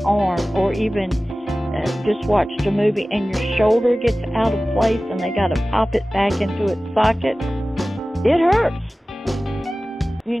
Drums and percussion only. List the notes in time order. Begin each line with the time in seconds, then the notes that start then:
0.00 closed hi-hat
0.37 snare, closed hi-hat
0.74 closed hi-hat
1.11 kick, closed hi-hat
1.49 closed hi-hat
1.86 snare, closed hi-hat
2.22 closed hi-hat
2.59 kick, closed hi-hat
2.96 closed hi-hat
3.33 snare, closed hi-hat
3.70 closed hi-hat
4.07 kick, closed hi-hat
4.45 closed hi-hat
4.81 snare, closed hi-hat
5.19 closed hi-hat
5.55 kick, closed hi-hat
5.93 closed hi-hat
6.30 snare, closed hi-hat
6.67 closed hi-hat
7.04 kick, closed hi-hat
7.41 closed hi-hat
7.78 snare, closed hi-hat
8.15 closed hi-hat
8.52 kick, closed hi-hat
8.89 closed hi-hat
9.26 snare, closed hi-hat
9.64 closed hi-hat
10.01 kick, closed hi-hat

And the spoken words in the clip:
arm or even uh, just watched a movie and your shoulder gets out of place and they got to pop it back into its socket, it hurts. You